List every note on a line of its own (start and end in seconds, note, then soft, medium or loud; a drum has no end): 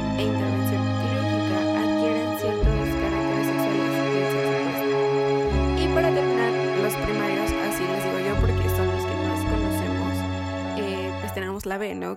0.00 0.21 G#1 medium
0.00 2.63 G#2 medium
0.00 1.19 C4 medium
0.00 0.45 E4 soft
0.00 2.59 D#5 soft
0.00 0.43 A5 soft
0.47 2.64 D#5 medium
0.47 2.62 G#5 medium
1.19 2.36 D#4 medium
2.39 2.62 G#4 medium
2.62 3.07 C#2 medium
2.62 5.48 C#3 medium
2.62 4.06 E4 medium
2.62 5.49 C#5 medium
2.62 5.49 E5 medium
2.62 5.46 G#5 medium
2.62 taiko medium
4.05 4.61 G#4 medium
4.78 5.49 G#4 medium
5.50 5.95 C#2 medium
5.50 8.35 C#3 medium
5.50 6.93 F#4 medium
5.50 11.26 C#5 medium
5.50 11.26 E5 soft
5.50 8.35 G#5 medium
6.95 7.91 E4 medium
8.38 8.84 F#1 medium
8.38 11.30 F#2 soft
8.38 9.07 F#4 medium
8.38 11.26 A5 soft
8.38 taiko medium
9.10 9.83 D#4 medium
9.46 taiko soft
9.82 11.29 C#4 medium